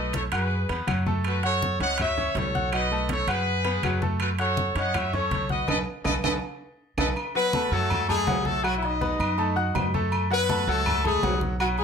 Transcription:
Already playing: B1 A3 A4 B4 D#5 A5
0.13 A4 C#5, high conga, high timbale
0.32 F#2 F#4 G#4 B4 F#5 F#6, high conga, high timbale, claves
0.51 high conga
0.69 E2 B3 B4 B5, high conga, high timbale
0.87 F#2 F#3 F#4 F#5, high conga, high timbale, claves
1.06 A3 A4 A5, high conga
1.24 F#4 B4, high conga, high timbale, claves
1.43 F#4 A4 C#5 F#5 F#6, high conga, high timbale
1.62 high conga
1.80 C#2 C#4 C#5 D#5 F#5 C#6, high conga, high timbale
1.98 F#4 C#5 E5 F#5 F#6, high conga, low conga, high timbale, claves
2.18 C#4 C#5 C#6, high conga, low conga
2.35 B1 A4 C#5, high conga, high timbale, low timbale
2.55 F#4 F#5 F#6, high conga
2.72 F#3 F#4 B4 D#5 F#5, high conga, high timbale, claves
2.91 A3 A4 A5, high conga
3.09 A4 C#5, high conga, high timbale
3.27 F#2 F#4 G#4 B4 F#5 F#6, high conga, high timbale, claves
3.47 high conga
3.65 B3 B4 B5, high conga, high timbale
3.83 F#2 F#3 F#4 F#5, high conga, high timbale, claves
4.02 A3 A4 A5, high conga
4.20 F#4 B4, high conga, high timbale, claves
4.39 F#4 A4 C#5 F#5 F#6, high conga, high timbale
4.57 high conga
4.75 F#2 C#4 C#5 D#5 F#5 C#6, high conga, high timbale
4.94 F#4 C#5 E5 F#5 F#6, high conga, low conga, high timbale, claves
5.13 C#4 A4 C#5 C#6, high conga, low conga
5.31 B1, high conga, high timbale
5.49 F#4 B4 D#5 F#5 F#6, high conga
5.68 B1 A4 B4 D#5, high conga, high timbale, claves
6.04 B1 A4 B4 D#5, high conga, high timbale, claves
6.24 B1 A4 B4 D#5, high conga, high timbale, claves
6.97 B1 A4 B4 D#5, high conga, high timbale, claves
7.16 high conga, low agogo, claves
7.35 F#3 B3 F#4 B4 F#5, high conga
7.53 A3 A4 A5, high conga, low timbale, low agogo
7.71 F#2 F#3 A3 F#4 A4 F#5, high conga
7.90 high conga, low conga, low agogo, claves
8.09 G#3 A3 G#4 A4 A5, high conga, low conga, low agogo
8.27 B1 F#3 F#4 F#5, high conga, low timbale, low agogo
8.45 A3 A4, high conga
8.63 F#3 F#4 F#5, high conga, low agogo, claves
8.77 E4
8.83 D#4 D#5, high conga, low agogo
9.01 B3 B4 B5, high conga, low timbale
9.19 F#2, high conga, low agogo, claves
9.38 A3 A4 A5, high conga, low agogo
9.56 F#4 F#5 F#6, high conga
9.75 F#2, high conga, low timbale, low agogo, claves
9.94 A3 A4 A5, high conga
10.12 high conga, low agogo, claves
10.30 F#3 B3 F#4 B4 F#5, high conga
10.49 A3 A4 A5, high conga, low timbale, low agogo
10.67 C#2 F#3 A3 F#4 A4 F#5, high conga
10.86 high conga, low conga, low agogo, claves
11.05 G#3 A3 G#4 A4 A5, high conga, low conga, low agogo
11.23 B1 F#3 F#4 F#5, high conga, low timbale, low agogo
11.41 high conga
11.60 F#3 F#4 F#5, high conga, low agogo, claves
11.78 G#3 G#4, high conga, low agogo

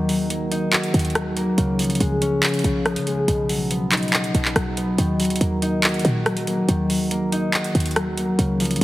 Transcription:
Already playing: D#2 D#3 A#3 D#4 F#4
0.09 F#3, open hi-hat
0.30 A#3, closed hi-hat
0.51 D#4, closed hi-hat
0.73 F#4, clap, closed hi-hat
0.83 closed hi-hat
0.94 D#2 D#3, closed hi-hat
0.99 closed hi-hat
1.05 closed hi-hat
1.10 closed hi-hat
1.15 F#3, cross-stick, closed hi-hat
1.37 A#3, closed hi-hat
1.58 C#2 C#3, closed hi-hat
1.79 F3, closed hi-hat, open hi-hat
1.84 closed hi-hat
1.90 closed hi-hat
1.95 closed hi-hat
2.00 C#2 G#3, closed hi-hat
2.22 C#4, closed hi-hat
2.43 F4, clap, closed hi-hat
2.48 closed hi-hat
2.54 closed hi-hat
2.59 closed hi-hat
2.64 B1 C#3, closed hi-hat
2.86 F3, cross-stick, closed hi-hat
2.96 C#3, closed hi-hat
3.07 G#3, closed hi-hat
3.12 B1
3.28 B1 B2, closed hi-hat
3.49 F#3, open hi-hat
3.71 B3, closed hi-hat
3.92 D#4, clap, closed hi-hat
3.97 closed hi-hat
4.03 closed hi-hat
4.08 closed hi-hat
4.13 F#4, clap, closed hi-hat
4.24 closed hi-hat
4.35 B1 B2, closed hi-hat
4.45 clap
4.56 B1 F#3, cross-stick, closed hi-hat
4.77 B3, closed hi-hat
4.98 D#2 D#3, closed hi-hat
5.20 F#3, closed hi-hat, open hi-hat
5.25 closed hi-hat
5.30 closed hi-hat
5.36 closed hi-hat
5.41 D#2 A#3, closed hi-hat
5.62 D#4, closed hi-hat
5.84 F#4, clap, closed hi-hat
5.89 closed hi-hat
5.94 closed hi-hat
5.99 closed hi-hat
6.05 A#2 D#3, closed hi-hat
6.26 F#3, cross-stick, closed hi-hat
6.37 closed hi-hat
6.47 A#3, closed hi-hat
6.68 D#2 D#3, closed hi-hat
6.90 F#3, open hi-hat
7.11 A#3, closed hi-hat
7.32 D#4, closed hi-hat
7.54 F#4, clap, closed hi-hat
7.64 closed hi-hat
7.75 D#2 D#3, closed hi-hat
7.80 closed hi-hat
7.86 closed hi-hat
7.91 closed hi-hat
7.96 F#3, cross-stick, closed hi-hat
8.17 A#3, closed hi-hat
8.39 C#2 C#3, closed hi-hat
8.60 F3, closed hi-hat, open hi-hat
8.65 closed hi-hat
8.71 closed hi-hat
8.76 closed hi-hat

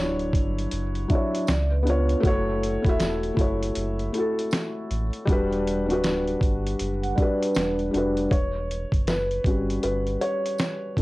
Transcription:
Already playing: D1 F#3 D4 E4 C#5 D5
0.19 closed hi-hat
0.33 G1, kick, closed hi-hat
0.58 closed hi-hat
0.71 F#1, closed hi-hat
0.95 closed hi-hat
1.08 F#3 D4 E5, kick, closed hi-hat
1.13 E4 C#5
1.35 closed hi-hat
1.47 C#2 D5, snare, closed hi-hat, tambourine
1.70 B4
1.83 B3 D4
1.87 F4 C#5, closed hi-hat
2.09 closed hi-hat
2.20 F#1 A3 E4, kick
2.25 F#4 C#5, closed hi-hat
2.63 closed hi-hat
2.82 E1 A3 E4, kick, closed hi-hat
2.87 F#4 E5
3.00 snare, closed hi-hat, tambourine
3.23 closed hi-hat
3.34 F#1 A3 E4, kick
3.39 F#4 C#5, closed hi-hat
3.63 closed hi-hat
3.75 F#1, closed hi-hat
3.99 closed hi-hat
4.13 A3 E4, closed hi-hat
4.17 F#4 A4
4.39 closed hi-hat
4.51 snare, closed hi-hat, tambourine
4.91 A1, closed hi-hat
5.13 closed hi-hat
5.25 E1 G3 D4, kick, closed hi-hat
5.30 F#4 B4
5.53 closed hi-hat
5.67 closed hi-hat
5.86 D1 G3 D4, closed hi-hat
5.91 F#4 B4
6.04 snare, closed hi-hat, tambourine
6.27 closed hi-hat
6.41 G1, kick, closed hi-hat
6.67 closed hi-hat
6.79 F#1, closed hi-hat
7.02 F#5, closed hi-hat
7.15 G3 D4 D5, kick, closed hi-hat
7.20 F#4 B4
7.41 B4, closed hi-hat
7.55 E1, snare, closed hi-hat, tambourine
7.79 closed hi-hat
7.91 F1 G3 D4, closed hi-hat
7.95 F#4 B4
8.17 closed hi-hat
8.31 E1 C#5, kick, closed hi-hat
8.71 closed hi-hat
8.92 F#1, kick, closed hi-hat
9.07 B4, snare, closed hi-hat, tambourine
9.31 closed hi-hat
9.44 G1 G3 C#4 F#4, kick, closed hi-hat
9.70 closed hi-hat
9.83 G1 B4, closed hi-hat
10.07 closed hi-hat
10.21 C#5, closed hi-hat
10.46 closed hi-hat
10.58 snare, closed hi-hat, tambourine
10.97 B1 A3 C#4 A4, kick, closed hi-hat

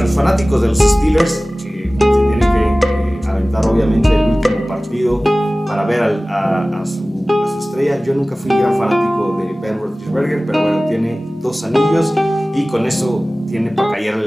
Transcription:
Already playing: C#2 C#3 F3 G#3 C4
0.00 F4
0.38 closed hi-hat
0.79 G#4, kick, shaker
1.04 C2
1.18 finger snap, cross-stick, closed hi-hat
1.59 shaker
1.84 C2
1.96 C#3 G#3
2.00 C#2 A#3 C4 G#4, closed hi-hat
2.04 F4
2.40 C#2 F4, kick, closed hi-hat, shaker
2.81 finger snap, cross-stick, closed hi-hat
3.22 C#2, shaker
3.58 D#3 G#3
3.62 G#1 A#3 C4, closed hi-hat
3.66 G4
4.04 F1 D#4, kick, closed hi-hat, shaker
4.43 finger snap, cross-stick, closed hi-hat
4.84 shaker
5.09 G1
5.22 D#3 G#3 C4 G#4
5.27 G5
5.66 G4
6.41 C#3 F3
6.46 G#3 C4
6.50 F4
7.29 G#4
8.44 C#3 G#3
8.48 A#3 C4 G4
8.52 E4
8.59 F4
8.91 F4
10.07 D#3 G3
10.11 A#3 C#4
10.15 F4
10.54 D#4
11.72 D#3 G#3 C4 G#4
11.76 G5
12.17 G4
12.89 C#3 F3
12.94 G#3 C4
12.98 F4
13.78 G#4

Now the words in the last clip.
los fanáticos de los Steelers, eh, se tienen que eh, aventar obviamente el último partido para ver a, su, a, su, estrella. Yo nunca fui gran fanático de Ben Roethlisberger, pero bueno, tiene dos anillos y con eso tiene para callarle